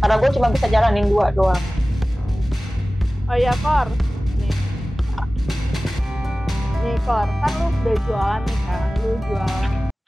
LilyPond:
<<
  \new Staff \with { instrumentName = "Steel-string acoustic guitar" } { \time 4/4 \key c \major \tempo 4 = 121 << { r1 | r1 | r1 | g'8 d'4 e'4 g'4 e'8 |
g'8 d'4 e'4 g'4. | } \\ { r1 | r1 | r1 | c4 g4 g,4 g4 |
c4 g4 g,4 b,8 a,8 | } >> }
  \new Staff \with { instrumentName = "Upright bass" } { \clef bass \time 4/4 \key c \major c,4 c,4 c,4 d,4 | g,,4 g,,4 g,,4 g,4 | g,,4 g,,4 g,,4 g,4 | c,8 g,16 r16 c,4 g,4 c4 |
c,8 g,16 r16 c,4 g,4 c4 | }
  \new DrumStaff \with { instrumentName = "Drums" } \drummode { \time 4/4 <bd tomfh>8 <tomfh toml>16 tomfh16 <sn toml>16 tomfh16 toml8 <bd tomfh>8. tomfh16 sn16 tomfh16 <bd tomfh>16 <tomfh toml>16 | <bd tomfh>8 <tomfh toml>16 tomfh16 <bd sn toml>16 tomfh16 toml8 <bd tomfh>8. tomfh16 sn16 tomfh16 <bd tomfh>16 <tomfh toml>16 | <bd tomfh>8 <tomfh toml>16 tomfh16 <sn toml>16 tomfh16 toml8 <bd tomfh>8. tomfh16 sn16 tomfh16 sn16 sn16 | <bd tomfh>8 toml8 <sn tomfh>8 tomfh8 bd16 tomfh8. sn16 tomfh16 toml8 |
<bd tomfh>8 toml8 <sn tomfh>8 tomfh8 bd16 tomfh8 toml16 sn16 tomfh8 toml16 | }
>>